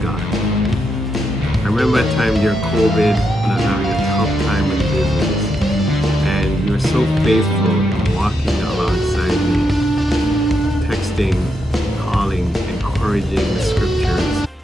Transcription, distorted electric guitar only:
Already playing: G2
0.16 F2
0.32 G#2
0.71 C3
1.40 D2
1.54 A2
1.95 D#3
2.22 A2
2.35 A2
2.62 E3
3.02 A2
3.43 A#2
3.58 C#3
3.99 G3
4.25 D3
4.66 C#3
4.80 D2
5.20 G#2
5.47 D2
5.60 G2
5.87 D3
6.28 G2
6.69 C3
6.84 D#3
7.24 G3
7.91 A2

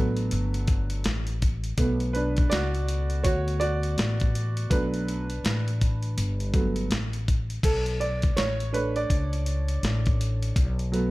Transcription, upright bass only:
Already playing: A1
0.32 G1
1.05 A1
1.78 B1
2.51 C#2
3.25 D2
3.98 A1
4.71 B1
5.44 A1
6.17 G1
6.90 A1
7.63 B1
8.37 A1
9.10 C#2
9.83 A1
10.56 B1

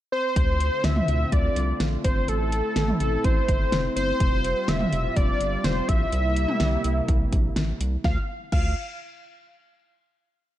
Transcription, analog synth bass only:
0.36 D2
0.84 D2
1.08 D2
1.32 D2
1.56 C2
1.80 A#1
2.05 G1
2.28 A1
2.76 A1
3.00 A1
3.24 A1
3.48 G1
3.72 F1
3.96 G1
4.20 F1
4.68 F1
4.92 F1
5.17 F1
5.40 G1
5.64 F1
5.89 A#1
6.12 C2
6.60 C2
6.84 C2
7.08 C2
7.33 A#1
7.56 A1
7.80 C2
8.04 D2
8.52 D2

